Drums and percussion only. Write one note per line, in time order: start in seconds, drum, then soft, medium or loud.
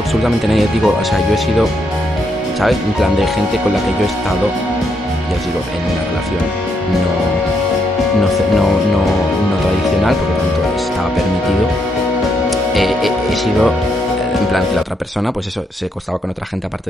0.05 kick loud
0.05 hi-hat pedal medium
0.05 open hi-hat medium
0.32 hi-hat pedal medium
0.32 open hi-hat medium
0.58 kick loud
0.58 snare loud
0.58 hi-hat pedal medium
0.58 open hi-hat medium
0.85 floor tom medium
0.85 hi-hat pedal medium
0.85 open hi-hat medium
1.11 kick loud
1.11 hi-hat pedal medium
1.11 open hi-hat loud
1.37 hi-hat pedal medium
1.37 open hi-hat medium
1.64 kick loud
1.64 snare loud
1.64 hi-hat pedal medium
1.64 open hi-hat medium
1.77 floor tom medium
1.91 hi-hat pedal medium
1.91 open hi-hat medium
2.04 floor tom medium
2.17 kick loud
2.17 hi-hat pedal medium
2.17 open hi-hat medium
2.44 hi-hat pedal medium
2.44 open hi-hat medium
2.70 kick loud
2.70 snare loud
2.70 hi-hat pedal medium
2.70 open hi-hat loud
2.96 floor tom medium
2.96 hi-hat pedal medium
2.96 open hi-hat medium
3.23 kick loud
3.23 hi-hat pedal medium
3.23 open hi-hat loud
3.49 hi-hat pedal medium
3.49 open hi-hat medium
3.76 kick loud
3.76 snare medium
3.76 hi-hat pedal medium
3.76 open hi-hat medium
3.89 floor tom medium
4.02 hi-hat pedal medium
4.02 open hi-hat medium
4.28 kick loud
4.28 hi-hat pedal medium
4.28 open hi-hat medium
4.55 hi-hat pedal medium
4.55 open hi-hat medium
4.81 kick loud
4.81 snare loud
4.81 hi-hat pedal medium
4.81 open hi-hat medium
5.08 floor tom medium
5.08 hi-hat pedal medium
5.08 open hi-hat medium
5.34 kick loud
5.34 hi-hat pedal medium
5.34 open hi-hat medium
5.61 hi-hat pedal medium
5.61 open hi-hat medium
5.87 kick medium
5.87 snare medium
6.14 mid tom medium
6.26 floor tom loud
6.40 kick loud
6.40 crash loud
6.67 hi-hat pedal medium
6.67 open hi-hat medium
6.93 kick loud
6.93 snare loud
6.93 hi-hat pedal medium
6.93 open hi-hat medium
7.19 floor tom medium
7.19 hi-hat pedal medium
7.19 open hi-hat medium
7.46 kick loud
7.46 hi-hat pedal medium
7.46 open hi-hat medium
7.73 hi-hat pedal medium
7.73 open hi-hat medium
7.99 kick loud
7.99 snare loud
7.99 hi-hat pedal medium
7.99 open hi-hat medium
8.12 floor tom medium
8.26 hi-hat pedal medium
8.26 open hi-hat medium
8.39 floor tom medium
8.52 kick loud
8.52 hi-hat pedal medium
8.52 open hi-hat medium
8.79 hi-hat pedal medium
8.79 open hi-hat medium
9.05 kick loud
9.05 snare loud
9.05 hi-hat pedal medium
9.05 open hi-hat loud
9.32 floor tom medium
9.32 hi-hat pedal medium
9.32 open hi-hat medium
9.59 kick loud
9.59 hi-hat pedal medium
9.59 open hi-hat medium
9.85 hi-hat pedal medium
9.85 open hi-hat medium
10.11 kick loud
10.11 snare loud
10.11 hi-hat pedal medium
10.11 open hi-hat medium
10.24 floor tom medium
10.38 hi-hat pedal medium
10.38 open hi-hat medium
10.51 floor tom medium
10.64 kick loud
10.64 hi-hat pedal medium
10.64 open hi-hat medium
10.91 hi-hat pedal medium
10.91 open hi-hat medium
11.17 kick loud
11.17 snare loud
11.17 hi-hat pedal medium
11.17 open hi-hat loud
11.43 floor tom medium
11.43 hi-hat pedal medium
11.43 open hi-hat medium
11.70 kick loud
11.70 hi-hat pedal medium
11.70 open hi-hat loud
11.97 hi-hat pedal medium
11.97 open hi-hat medium
12.22 kick loud
12.22 snare medium
12.22 hi-hat pedal medium
12.22 open hi-hat medium
12.36 floor tom medium
12.49 hi-hat pedal medium
12.49 open hi-hat medium
12.75 kick loud
12.75 hi-hat pedal medium
12.75 open hi-hat loud
13.02 hi-hat pedal medium
13.02 open hi-hat medium
13.29 kick loud
13.29 snare loud
13.29 hi-hat pedal medium
13.29 open hi-hat medium
13.55 floor tom medium
13.55 hi-hat pedal medium
13.55 open hi-hat medium
13.82 kick loud
13.82 hi-hat pedal medium
13.82 open hi-hat loud
14.08 hi-hat pedal medium
14.08 open hi-hat medium
14.34 kick loud
14.34 snare loud
14.34 hi-hat pedal medium
14.34 open hi-hat medium
14.48 floor tom medium
14.61 hi-hat pedal medium
14.61 open hi-hat medium
14.74 floor tom medium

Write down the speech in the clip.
absolutamente a nadie. Digo, o sea, yo he sido, ¿sabes? En plan de gente con la que yo he estado ya os digo, en una relación no, no, no, no, no tradicional, por lo tanto estaba permitido. Eh, he, he sido, eh, en plan que la otra persona, pues eso, se acostaba con otra gente aparte